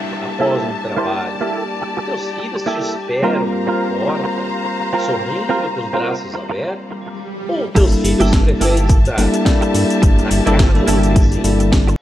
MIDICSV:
0, 0, Header, 1, 9, 480
1, 0, Start_track
1, 0, Tempo, 566038
1, 823, Time_signature, 4, 2, 24, 8
1, 10145, End_track
2, 0, Start_track
2, 0, Title_t, "String section"
2, 0, Program_c, 0, 48
2, 0, Note_on_c, 0, 58, 67
2, 0, Note_on_c, 0, 67, 70
2, 0, Note_on_c, 0, 76, 66
2, 0, Note_on_c, 0, 81, 80
2, 804, Note_off_c, 0, 76, 0
2, 822, Note_on_c, 0, 74, 68
2, 2709, Note_off_c, 0, 58, 0
2, 2709, Note_off_c, 0, 81, 0
2, 2723, Note_off_c, 0, 74, 0
2, 2746, Note_on_c, 0, 82, 83
2, 2747, Note_on_c, 0, 77, 68
2, 2748, Note_on_c, 0, 72, 72
2, 6069, Note_off_c, 0, 67, 0
2, 6071, Note_off_c, 0, 77, 0
2, 6071, Note_off_c, 0, 82, 0
2, 6072, Note_off_c, 0, 72, 0
2, 6580, Note_on_c, 0, 81, 92
2, 6581, Note_on_c, 0, 67, 88
2, 6581, Note_on_c, 0, 76, 76
2, 6582, Note_on_c, 0, 58, 76
2, 10145, Note_off_c, 0, 58, 0
2, 10145, Note_off_c, 0, 67, 0
2, 10145, Note_off_c, 0, 76, 0
2, 10145, Note_off_c, 0, 81, 0
2, 10145, End_track
3, 0, Start_track
3, 0, Title_t, "Clean electric guitar"
3, 0, Program_c, 1, 27
3, 336, Note_on_c, 1, 58, 75
3, 344, Note_on_c, 1, 64, 63
3, 346, Note_on_c, 1, 67, 68
3, 350, Note_on_c, 1, 69, 82
3, 581, Note_off_c, 1, 58, 0
3, 582, Note_off_c, 1, 64, 0
3, 584, Note_off_c, 1, 67, 0
3, 586, Note_off_c, 1, 69, 0
3, 818, Note_on_c, 1, 58, 104
3, 824, Note_on_c, 1, 64, 83
3, 826, Note_on_c, 1, 67, 91
3, 830, Note_on_c, 1, 72, 109
3, 955, Note_off_c, 1, 58, 0
3, 957, Note_off_c, 1, 64, 0
3, 959, Note_off_c, 1, 67, 0
3, 961, Note_off_c, 1, 72, 0
3, 1193, Note_on_c, 1, 58, 77
3, 1196, Note_on_c, 1, 64, 70
3, 1201, Note_on_c, 1, 67, 69
3, 1205, Note_on_c, 1, 69, 82
3, 1368, Note_off_c, 1, 58, 0
3, 1370, Note_off_c, 1, 64, 0
3, 1372, Note_off_c, 1, 67, 0
3, 1374, Note_off_c, 1, 69, 0
3, 2257, Note_on_c, 1, 58, 76
3, 2260, Note_on_c, 1, 64, 67
3, 2268, Note_on_c, 1, 67, 68
3, 2270, Note_on_c, 1, 69, 85
3, 2500, Note_off_c, 1, 58, 0
3, 2502, Note_off_c, 1, 64, 0
3, 2504, Note_off_c, 1, 67, 0
3, 2506, Note_off_c, 1, 69, 0
3, 2736, Note_on_c, 1, 60, 98
3, 2742, Note_on_c, 1, 65, 94
3, 2749, Note_on_c, 1, 70, 116
3, 2874, Note_off_c, 1, 60, 0
3, 2876, Note_off_c, 1, 65, 0
3, 2880, Note_off_c, 1, 70, 0
3, 3112, Note_on_c, 1, 60, 81
3, 3118, Note_on_c, 1, 65, 72
3, 3125, Note_on_c, 1, 70, 89
3, 3287, Note_off_c, 1, 60, 0
3, 3290, Note_off_c, 1, 65, 0
3, 3294, Note_off_c, 1, 70, 0
3, 4178, Note_on_c, 1, 60, 74
3, 4184, Note_on_c, 1, 65, 71
3, 4190, Note_on_c, 1, 70, 86
3, 4420, Note_off_c, 1, 60, 0
3, 4423, Note_off_c, 1, 65, 0
3, 4426, Note_off_c, 1, 70, 0
3, 4656, Note_on_c, 1, 60, 104
3, 4662, Note_on_c, 1, 65, 95
3, 4667, Note_on_c, 1, 70, 116
3, 4793, Note_off_c, 1, 60, 0
3, 4797, Note_off_c, 1, 65, 0
3, 4799, Note_off_c, 1, 70, 0
3, 5030, Note_on_c, 1, 60, 79
3, 5036, Note_on_c, 1, 65, 71
3, 5042, Note_on_c, 1, 70, 87
3, 5206, Note_off_c, 1, 60, 0
3, 5209, Note_off_c, 1, 65, 0
3, 5212, Note_off_c, 1, 70, 0
3, 6952, Note_on_c, 1, 58, 85
3, 6956, Note_on_c, 1, 64, 79
3, 6960, Note_on_c, 1, 67, 78
3, 6963, Note_on_c, 1, 69, 95
3, 7127, Note_off_c, 1, 58, 0
3, 7129, Note_off_c, 1, 64, 0
3, 7131, Note_off_c, 1, 67, 0
3, 7133, Note_off_c, 1, 69, 0
3, 7297, Note_on_c, 1, 58, 82
3, 7301, Note_on_c, 1, 64, 75
3, 7305, Note_on_c, 1, 67, 74
3, 7310, Note_on_c, 1, 69, 87
3, 7607, Note_off_c, 1, 58, 0
3, 7609, Note_off_c, 1, 64, 0
3, 7611, Note_off_c, 1, 67, 0
3, 7613, Note_off_c, 1, 69, 0
3, 8871, Note_on_c, 1, 58, 83
3, 8874, Note_on_c, 1, 64, 77
3, 8880, Note_on_c, 1, 67, 70
3, 8882, Note_on_c, 1, 69, 92
3, 9047, Note_off_c, 1, 58, 0
3, 9049, Note_off_c, 1, 64, 0
3, 9050, Note_off_c, 1, 67, 0
3, 9052, Note_off_c, 1, 69, 0
3, 9216, Note_on_c, 1, 58, 82
3, 9220, Note_on_c, 1, 64, 78
3, 9225, Note_on_c, 1, 67, 76
3, 9229, Note_on_c, 1, 69, 89
3, 9527, Note_off_c, 1, 58, 0
3, 9529, Note_off_c, 1, 64, 0
3, 9531, Note_off_c, 1, 67, 0
3, 9533, Note_off_c, 1, 69, 0
3, 10145, End_track
4, 0, Start_track
4, 0, Title_t, "Tine electric piano"
4, 0, Program_c, 2, 4
4, 0, Note_on_c, 2, 55, 66
4, 0, Note_on_c, 2, 58, 61
4, 0, Note_on_c, 2, 62, 61
4, 0, Note_on_c, 2, 64, 60
4, 0, Note_on_c, 2, 81, 73
4, 2712, Note_off_c, 2, 55, 0
4, 2714, Note_off_c, 2, 58, 0
4, 2716, Note_off_c, 2, 62, 0
4, 2718, Note_off_c, 2, 64, 0
4, 2721, Note_off_c, 2, 81, 0
4, 2732, Note_on_c, 2, 55, 69
4, 2737, Note_on_c, 2, 58, 63
4, 2740, Note_on_c, 2, 60, 65
4, 2745, Note_on_c, 2, 65, 66
4, 2749, Note_on_c, 2, 70, 77
4, 6097, Note_off_c, 2, 55, 0
4, 6100, Note_off_c, 2, 58, 0
4, 6101, Note_off_c, 2, 60, 0
4, 6104, Note_off_c, 2, 65, 0
4, 6106, Note_off_c, 2, 70, 0
4, 6571, Note_on_c, 2, 55, 98
4, 6576, Note_on_c, 2, 58, 88
4, 6580, Note_on_c, 2, 62, 91
4, 6584, Note_on_c, 2, 64, 89
4, 6588, Note_on_c, 2, 69, 106
4, 7297, Note_off_c, 2, 55, 0
4, 7299, Note_off_c, 2, 58, 0
4, 7301, Note_off_c, 2, 62, 0
4, 7304, Note_off_c, 2, 64, 0
4, 7305, Note_off_c, 2, 69, 0
4, 7777, Note_on_c, 2, 55, 79
4, 7779, Note_on_c, 2, 58, 72
4, 7782, Note_on_c, 2, 62, 73
4, 7783, Note_on_c, 2, 64, 76
4, 7786, Note_on_c, 2, 69, 85
4, 7995, Note_off_c, 2, 55, 0
4, 7995, Note_off_c, 2, 58, 0
4, 7997, Note_off_c, 2, 62, 0
4, 7998, Note_off_c, 2, 64, 0
4, 7999, Note_off_c, 2, 69, 0
4, 8014, Note_on_c, 2, 55, 100
4, 8018, Note_on_c, 2, 58, 91
4, 8023, Note_on_c, 2, 62, 92
4, 8026, Note_on_c, 2, 64, 94
4, 8030, Note_on_c, 2, 69, 109
4, 8840, Note_off_c, 2, 55, 0
4, 8842, Note_off_c, 2, 58, 0
4, 8845, Note_off_c, 2, 62, 0
4, 8846, Note_off_c, 2, 64, 0
4, 8848, Note_off_c, 2, 69, 0
4, 8872, Note_on_c, 2, 55, 94
4, 8875, Note_on_c, 2, 58, 86
4, 8875, Note_on_c, 2, 62, 86
4, 8878, Note_on_c, 2, 64, 85
4, 8880, Note_on_c, 2, 69, 107
4, 8986, Note_off_c, 2, 55, 0
4, 8987, Note_off_c, 2, 58, 0
4, 8987, Note_off_c, 2, 62, 0
4, 8989, Note_off_c, 2, 64, 0
4, 8990, Note_off_c, 2, 69, 0
4, 9109, Note_on_c, 2, 55, 99
4, 9114, Note_on_c, 2, 58, 85
4, 9118, Note_on_c, 2, 62, 89
4, 9122, Note_on_c, 2, 64, 88
4, 9127, Note_on_c, 2, 69, 102
4, 9674, Note_off_c, 2, 55, 0
4, 9676, Note_off_c, 2, 58, 0
4, 9678, Note_off_c, 2, 62, 0
4, 9680, Note_off_c, 2, 64, 0
4, 9683, Note_off_c, 2, 69, 0
4, 9699, Note_on_c, 2, 55, 75
4, 9701, Note_on_c, 2, 58, 65
4, 9702, Note_on_c, 2, 62, 68
4, 9706, Note_on_c, 2, 64, 70
4, 9707, Note_on_c, 2, 69, 84
4, 10145, Note_off_c, 2, 55, 0
4, 10145, Note_off_c, 2, 58, 0
4, 10145, Note_off_c, 2, 62, 0
4, 10145, Note_off_c, 2, 64, 0
4, 10145, Note_off_c, 2, 69, 0
4, 10145, End_track
5, 0, Start_track
5, 0, Title_t, "Analog synth bass"
5, 0, Program_c, 3, 38
5, 6582, Note_on_c, 3, 31, 96
5, 6743, Note_off_c, 3, 31, 0
5, 6821, Note_on_c, 3, 31, 80
5, 6906, Note_off_c, 3, 31, 0
5, 6956, Note_on_c, 3, 31, 91
5, 7239, Note_off_c, 3, 31, 0
5, 7300, Note_on_c, 3, 31, 104
5, 7718, Note_off_c, 3, 31, 0
5, 7782, Note_on_c, 3, 31, 92
5, 7866, Note_off_c, 3, 31, 0
5, 8262, Note_on_c, 3, 43, 89
5, 8346, Note_off_c, 3, 43, 0
5, 8503, Note_on_c, 3, 31, 100
5, 8664, Note_off_c, 3, 31, 0
5, 8743, Note_on_c, 3, 31, 78
5, 8827, Note_off_c, 3, 31, 0
5, 8877, Note_on_c, 3, 31, 93
5, 9159, Note_off_c, 3, 31, 0
5, 9224, Note_on_c, 3, 31, 100
5, 9640, Note_off_c, 3, 31, 0
5, 9702, Note_on_c, 3, 31, 85
5, 10145, Note_off_c, 3, 31, 0
5, 10145, End_track
6, 0, Start_track
6, 0, Title_t, "Downlifter"
6, 0, Program_c, 4, 103
6, 0, Note_on_c, 4, 60, 64
6, 2743, Note_off_c, 4, 60, 0
6, 10145, End_track
7, 0, Start_track
7, 0, Title_t, "Swell"
7, 0, Program_c, 5, 103
7, 5622, Note_on_c, 5, 60, 70
7, 6583, Note_off_c, 5, 60, 0
7, 10145, End_track
8, 0, Start_track
8, 0, Title_t, "Muted clean electric guitar strokes"
8, 98, Note_on_c, 9, 29, 28
8, 182, Note_off_c, 9, 29, 0
8, 232, Note_on_c, 9, 29, 28
8, 316, Note_off_c, 9, 29, 0
8, 1059, Note_on_c, 9, 29, 27
8, 1144, Note_off_c, 9, 29, 0
8, 1539, Note_on_c, 9, 29, 72
8, 1624, Note_off_c, 9, 29, 0
8, 1672, Note_on_c, 9, 29, 97
8, 1756, Note_off_c, 9, 29, 0
8, 1779, Note_on_c, 9, 29, 30
8, 1864, Note_off_c, 9, 29, 0
8, 2019, Note_on_c, 9, 29, 29
8, 2104, Note_off_c, 9, 29, 0
8, 2153, Note_on_c, 9, 29, 29
8, 2238, Note_off_c, 9, 29, 0
8, 2979, Note_on_c, 9, 29, 29
8, 3064, Note_off_c, 9, 29, 0
8, 3458, Note_on_c, 9, 29, 73
8, 3543, Note_off_c, 9, 29, 0
8, 3593, Note_on_c, 9, 29, 99
8, 3678, Note_off_c, 9, 29, 0
8, 3700, Note_on_c, 9, 29, 30
8, 3785, Note_off_c, 9, 29, 0
8, 3938, Note_on_c, 9, 29, 29
8, 4023, Note_off_c, 9, 29, 0
8, 4073, Note_on_c, 9, 29, 30
8, 4158, Note_off_c, 9, 29, 0
8, 4896, Note_on_c, 9, 29, 29
8, 4980, Note_off_c, 9, 29, 0
8, 5374, Note_on_c, 9, 29, 77
8, 5458, Note_off_c, 9, 29, 0
8, 5508, Note_on_c, 9, 29, 104
8, 5593, Note_off_c, 9, 29, 0
8, 5615, Note_on_c, 9, 29, 30
8, 5700, Note_off_c, 9, 29, 0
8, 5856, Note_on_c, 9, 29, 29
8, 5941, Note_off_c, 9, 29, 0
8, 5990, Note_on_c, 9, 29, 30
8, 6075, Note_off_c, 9, 29, 0
8, 6575, Note_on_c, 9, 29, 114
8, 6660, Note_off_c, 9, 29, 0
8, 6709, Note_on_c, 9, 29, 32
8, 6794, Note_off_c, 9, 29, 0
8, 7911, Note_on_c, 9, 29, 32
8, 7996, Note_off_c, 9, 29, 0
8, 8016, Note_on_c, 9, 29, 86
8, 8101, Note_off_c, 9, 29, 0
8, 8151, Note_on_c, 9, 29, 108
8, 8236, Note_off_c, 9, 29, 0
8, 8257, Note_on_c, 9, 29, 33
8, 8342, Note_off_c, 9, 29, 0
8, 8496, Note_on_c, 9, 29, 114
8, 8581, Note_off_c, 9, 29, 0
8, 8629, Note_on_c, 9, 29, 33
8, 8714, Note_off_c, 9, 29, 0
8, 9830, Note_on_c, 9, 29, 33
8, 9915, Note_off_c, 9, 29, 0
8, 9938, Note_on_c, 9, 29, 86
8, 10023, Note_off_c, 9, 29, 0
8, 10070, Note_on_c, 9, 29, 109
8, 10145, Note_off_c, 9, 29, 0
8, 10145, End_track
9, 0, Start_track
9, 0, Title_t, "Drums"
9, 6581, Note_on_c, 9, 36, 111
9, 6583, Note_on_c, 9, 42, 55
9, 6583, Note_on_c, 9, 49, 103
9, 6586, Note_on_c, 9, 82, 42
9, 6666, Note_off_c, 9, 36, 0
9, 6667, Note_off_c, 9, 42, 0
9, 6667, Note_off_c, 9, 49, 0
9, 6671, Note_off_c, 9, 82, 0
9, 6716, Note_on_c, 9, 42, 29
9, 6720, Note_on_c, 9, 82, 31
9, 6801, Note_off_c, 9, 42, 0
9, 6804, Note_off_c, 9, 82, 0
9, 6823, Note_on_c, 9, 46, 100
9, 6826, Note_on_c, 9, 82, 77
9, 6907, Note_off_c, 9, 46, 0
9, 6911, Note_off_c, 9, 82, 0
9, 6957, Note_on_c, 9, 42, 53
9, 6961, Note_on_c, 9, 82, 33
9, 7042, Note_off_c, 9, 42, 0
9, 7046, Note_off_c, 9, 82, 0
9, 7062, Note_on_c, 9, 36, 104
9, 7062, Note_on_c, 9, 38, 123
9, 7063, Note_on_c, 9, 42, 55
9, 7066, Note_on_c, 9, 82, 43
9, 7146, Note_off_c, 9, 36, 0
9, 7147, Note_off_c, 9, 38, 0
9, 7147, Note_off_c, 9, 42, 0
9, 7151, Note_off_c, 9, 82, 0
9, 7196, Note_on_c, 9, 42, 27
9, 7280, Note_off_c, 9, 42, 0
9, 7302, Note_on_c, 9, 46, 106
9, 7306, Note_on_c, 9, 82, 78
9, 7387, Note_off_c, 9, 46, 0
9, 7390, Note_off_c, 9, 82, 0
9, 7437, Note_on_c, 9, 42, 56
9, 7441, Note_on_c, 9, 82, 35
9, 7522, Note_off_c, 9, 42, 0
9, 7526, Note_off_c, 9, 82, 0
9, 7542, Note_on_c, 9, 36, 120
9, 7542, Note_on_c, 9, 42, 55
9, 7546, Note_on_c, 9, 82, 44
9, 7627, Note_off_c, 9, 36, 0
9, 7627, Note_off_c, 9, 42, 0
9, 7630, Note_off_c, 9, 82, 0
9, 7676, Note_on_c, 9, 42, 28
9, 7680, Note_on_c, 9, 82, 31
9, 7761, Note_off_c, 9, 42, 0
9, 7764, Note_off_c, 9, 82, 0
9, 7783, Note_on_c, 9, 46, 103
9, 7786, Note_on_c, 9, 82, 76
9, 7867, Note_off_c, 9, 46, 0
9, 7871, Note_off_c, 9, 82, 0
9, 7917, Note_on_c, 9, 42, 53
9, 7920, Note_on_c, 9, 82, 33
9, 8002, Note_off_c, 9, 42, 0
9, 8005, Note_off_c, 9, 82, 0
9, 8022, Note_on_c, 9, 36, 109
9, 8023, Note_on_c, 9, 38, 117
9, 8023, Note_on_c, 9, 42, 53
9, 8027, Note_on_c, 9, 82, 44
9, 8107, Note_off_c, 9, 36, 0
9, 8108, Note_off_c, 9, 38, 0
9, 8108, Note_off_c, 9, 42, 0
9, 8112, Note_off_c, 9, 82, 0
9, 8158, Note_on_c, 9, 42, 27
9, 8161, Note_on_c, 9, 82, 31
9, 8243, Note_off_c, 9, 42, 0
9, 8246, Note_off_c, 9, 82, 0
9, 8263, Note_on_c, 9, 46, 100
9, 8267, Note_on_c, 9, 82, 76
9, 8348, Note_off_c, 9, 46, 0
9, 8352, Note_off_c, 9, 82, 0
9, 8398, Note_on_c, 9, 42, 55
9, 8401, Note_on_c, 9, 82, 34
9, 8483, Note_off_c, 9, 42, 0
9, 8486, Note_off_c, 9, 82, 0
9, 8503, Note_on_c, 9, 36, 122
9, 8503, Note_on_c, 9, 42, 54
9, 8506, Note_on_c, 9, 82, 42
9, 8587, Note_off_c, 9, 36, 0
9, 8587, Note_off_c, 9, 42, 0
9, 8591, Note_off_c, 9, 82, 0
9, 8637, Note_on_c, 9, 42, 27
9, 8641, Note_on_c, 9, 82, 30
9, 8722, Note_off_c, 9, 42, 0
9, 8725, Note_off_c, 9, 82, 0
9, 8741, Note_on_c, 9, 46, 108
9, 8745, Note_on_c, 9, 82, 70
9, 8826, Note_off_c, 9, 46, 0
9, 8830, Note_off_c, 9, 82, 0
9, 8877, Note_on_c, 9, 42, 53
9, 8881, Note_on_c, 9, 82, 31
9, 8962, Note_off_c, 9, 42, 0
9, 8965, Note_off_c, 9, 82, 0
9, 8982, Note_on_c, 9, 38, 122
9, 8982, Note_on_c, 9, 42, 54
9, 8983, Note_on_c, 9, 36, 110
9, 8985, Note_on_c, 9, 82, 43
9, 9067, Note_off_c, 9, 36, 0
9, 9067, Note_off_c, 9, 38, 0
9, 9067, Note_off_c, 9, 42, 0
9, 9070, Note_off_c, 9, 82, 0
9, 9117, Note_on_c, 9, 42, 25
9, 9202, Note_off_c, 9, 42, 0
9, 9222, Note_on_c, 9, 46, 108
9, 9225, Note_on_c, 9, 82, 74
9, 9307, Note_off_c, 9, 46, 0
9, 9310, Note_off_c, 9, 82, 0
9, 9357, Note_on_c, 9, 42, 54
9, 9360, Note_on_c, 9, 82, 33
9, 9442, Note_off_c, 9, 42, 0
9, 9445, Note_off_c, 9, 82, 0
9, 9463, Note_on_c, 9, 36, 125
9, 9463, Note_on_c, 9, 42, 53
9, 9466, Note_on_c, 9, 82, 43
9, 9547, Note_off_c, 9, 42, 0
9, 9548, Note_off_c, 9, 36, 0
9, 9551, Note_off_c, 9, 82, 0
9, 9597, Note_on_c, 9, 42, 27
9, 9600, Note_on_c, 9, 82, 30
9, 9682, Note_off_c, 9, 42, 0
9, 9685, Note_off_c, 9, 82, 0
9, 9703, Note_on_c, 9, 46, 107
9, 9706, Note_on_c, 9, 82, 74
9, 9787, Note_off_c, 9, 46, 0
9, 9791, Note_off_c, 9, 82, 0
9, 9838, Note_on_c, 9, 42, 54
9, 9841, Note_on_c, 9, 82, 33
9, 9922, Note_off_c, 9, 42, 0
9, 9926, Note_off_c, 9, 82, 0
9, 9943, Note_on_c, 9, 36, 113
9, 9943, Note_on_c, 9, 38, 125
9, 9943, Note_on_c, 9, 42, 54
9, 9947, Note_on_c, 9, 82, 42
9, 10028, Note_off_c, 9, 36, 0
9, 10028, Note_off_c, 9, 38, 0
9, 10028, Note_off_c, 9, 42, 0
9, 10031, Note_off_c, 9, 82, 0
9, 10077, Note_on_c, 9, 42, 26
9, 10081, Note_on_c, 9, 82, 29
9, 10145, Note_off_c, 9, 42, 0
9, 10145, Note_off_c, 9, 82, 0
9, 10145, End_track
0, 0, End_of_file